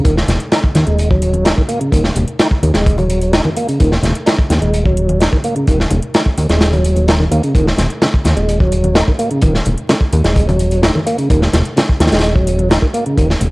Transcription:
0.04 analog synth bass D#1, tonewheel organ D#3, kick, closed hi-hat
0.17 snare
0.28 analog synth bass D#1, snare, closed hi-hat, low conga
0.40 closed hi-hat
0.52 tonewheel organ D#4, snare, closed hi-hat
0.64 kick
0.75 analog synth bass D#2, snare, closed hi-hat, high conga
0.87 analog synth bass D#1, tonewheel organ G#3, closed hi-hat
0.99 closed hi-hat
1.10 tonewheel organ F#3, kick
1.22 closed hi-hat
1.33 closed hi-hat, high conga
1.45 tonewheel organ D#4, snare, closed hi-hat
1.57 tonewheel organ D#3, kick
1.69 tonewheel organ A#3, closed hi-hat
1.81 tonewheel organ C#3, closed hi-hat
1.92 analog synth bass D#1, tonewheel organ D#3, kick, closed hi-hat
2.04 snare
2.15 analog synth bass D#1, closed hi-hat, low conga
2.28 closed hi-hat
2.39 tonewheel organ D#4, snare, closed hi-hat
2.51 kick
2.63 analog synth bass D#2, closed hi-hat, high conga
2.74 analog synth bass D#1, tonewheel organ G#3, snare, closed hi-hat
2.86 kick, closed hi-hat
2.98 tonewheel organ F#3, closed hi-hat, high conga
3.10 closed hi-hat
3.21 closed hi-hat
3.33 tonewheel organ D#4, snare, closed hi-hat
3.45 tonewheel organ D#3, high conga
3.57 tonewheel organ A#3, closed hi-hat
3.68 tonewheel organ C#3, closed hi-hat
3.80 analog synth bass D#1, tonewheel organ D#3, kick, closed hi-hat
3.92 snare
4.03 analog synth bass D#1, snare, closed hi-hat, low conga
4.15 closed hi-hat
4.26 tonewheel organ D#4, snare, closed hi-hat
4.38 kick
4.50 analog synth bass D#2, snare, closed hi-hat, high conga
4.62 analog synth bass D#1, tonewheel organ G#3, closed hi-hat
4.74 closed hi-hat
4.86 tonewheel organ F#3, kick
4.97 closed hi-hat
5.09 closed hi-hat, high conga
5.20 tonewheel organ D#4, snare, closed hi-hat
5.32 tonewheel organ D#3, kick
5.44 tonewheel organ A#3, closed hi-hat
5.56 tonewheel organ C#3, closed hi-hat
5.67 analog synth bass D#1, tonewheel organ D#3, kick, closed hi-hat
5.80 snare
5.90 analog synth bass D#1, closed hi-hat, low conga
6.02 closed hi-hat
6.14 tonewheel organ D#4, snare, closed hi-hat
6.26 kick
6.38 analog synth bass D#2, closed hi-hat, high conga
6.49 analog synth bass D#1, tonewheel organ G#3, snare, closed hi-hat
6.61 snare, closed hi-hat
6.73 tonewheel organ F#3, closed hi-hat, high conga
6.85 closed hi-hat
6.96 analog synth bass D#1, closed hi-hat
7.08 tonewheel organ D#4, snare, closed hi-hat
7.20 tonewheel organ D#3, high conga
7.31 analog synth bass D#2, tonewheel organ A#3, closed hi-hat
7.43 tonewheel organ C#3, closed hi-hat
7.55 analog synth bass D#1, tonewheel organ D#3, kick, closed hi-hat
7.67 snare
7.77 analog synth bass D#1, snare, closed hi-hat, low conga
7.90 closed hi-hat
8.02 tonewheel organ C#3, snare, closed hi-hat
8.14 kick
8.25 analog synth bass D#2, snare, closed hi-hat, high conga
8.37 analog synth bass D#1, tonewheel organ G#3, closed hi-hat
8.49 closed hi-hat
8.60 tonewheel organ F#3, kick
8.72 closed hi-hat
8.84 closed hi-hat, high conga
8.95 tonewheel organ D#4, snare, closed hi-hat
9.07 tonewheel organ D#3, kick
9.19 tonewheel organ A#3, closed hi-hat
9.31 tonewheel organ C#3, closed hi-hat
9.41 analog synth bass D#1, tonewheel organ D#3, kick, closed hi-hat
9.55 snare
9.65 analog synth bass D#1, closed hi-hat, low conga
9.78 closed hi-hat
9.89 tonewheel organ C#3, snare, closed hi-hat
10.01 kick
10.13 analog synth bass D#2, closed hi-hat, high conga
10.24 analog synth bass D#1, tonewheel organ G#3, snare, closed hi-hat
10.36 kick, closed hi-hat
10.48 tonewheel organ F#3, closed hi-hat, high conga
10.59 closed hi-hat
10.71 closed hi-hat
10.82 tonewheel organ D#4, snare, closed hi-hat
10.95 tonewheel organ D#3, high conga
11.06 tonewheel organ A#3, closed hi-hat
11.18 tonewheel organ C#3, closed hi-hat
11.30 analog synth bass D#1, tonewheel organ D#3, kick, closed hi-hat
11.42 snare
11.53 analog synth bass D#1, snare, closed hi-hat, low conga
11.65 closed hi-hat
11.77 tonewheel organ C#3, snare, closed hi-hat
11.89 kick
12.00 analog synth bass D#2, snare, closed hi-hat, high conga
12.07 snare, closed hi-hat
12.12 analog synth bass D#1, tonewheel organ G#3, snare, closed hi-hat
12.19 snare, closed hi-hat
12.23 closed hi-hat
12.35 tonewheel organ F#3, kick
12.47 closed hi-hat
12.59 closed hi-hat, high conga
12.70 tonewheel organ D#4, snare, closed hi-hat
12.82 tonewheel organ D#3, kick
12.94 tonewheel organ A#3, closed hi-hat
13.06 tonewheel organ C#3, closed hi-hat
13.17 analog synth bass D#1, tonewheel organ D#3, kick, closed hi-hat
13.30 snare
13.41 analog synth bass D#1, closed hi-hat, low conga

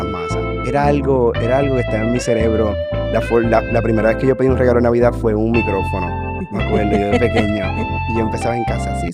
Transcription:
Already playing: fingered electric bass D2, tonewheel organ F3 A3 C4 E4, lead electric guitar A4
0.30 fingered electric bass A1, tonewheel organ F3 A3 C4 E4
0.82 fingered electric bass D2, tonewheel organ F3 A3 C4 E4
1.35 fingered electric bass A1, tonewheel organ G3 B3 C4 E4, lead electric guitar E5
1.62 fingered electric bass A1
1.87 tonewheel organ G3 B3 C4 E4
2.16 lead electric guitar D5
2.39 fingered electric bass E2, tonewheel organ G3 B3 C4 E4
2.92 fingered electric bass A1, tonewheel organ G3 B3 C4 E4, lead electric guitar D5
3.21 lead electric guitar C5
3.43 fingered electric bass A1, tonewheel organ G3 A3 C4 E4
3.70 fingered electric bass A1
3.96 tonewheel organ G3 A3 C4 E4
4.48 fingered electric bass E2, tonewheel organ G3 A3 C4 E4
5.01 fingered electric bass A1, tonewheel organ G3 B3 C4 E4
5.52 fingered electric bass F1, tonewheel organ G3 A3 C4 E4, lead electric guitar A5
5.80 fingered electric bass F1
6.05 tonewheel organ G3 A3 C4 G4
6.58 fingered electric bass C2, tonewheel organ E3 G3 A3 C4, lead electric guitar F5
7.10 fingered electric bass F1, tonewheel organ G3 A3 C4 E4, lead electric guitar E5
7.39 lead electric guitar E5
7.63 fingered electric bass F1, tonewheel organ G3 A3 C4 E4, lead electric guitar A5
7.89 fingered electric bass F1
8.15 tonewheel organ G3 A3 C4 E4
8.42 lead electric guitar G5
8.67 fingered electric bass C2, tonewheel organ G3 A3 C4 D4, lead electric guitar F5

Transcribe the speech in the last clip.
las masas. Era, algo, era algo que estaba en mi cerebro. La, la, primera vez que yo pedí un regalo de Navidad fue un micrófono. Me acuerdo, yo de pequeño. Y yo empezaba en casa, sí,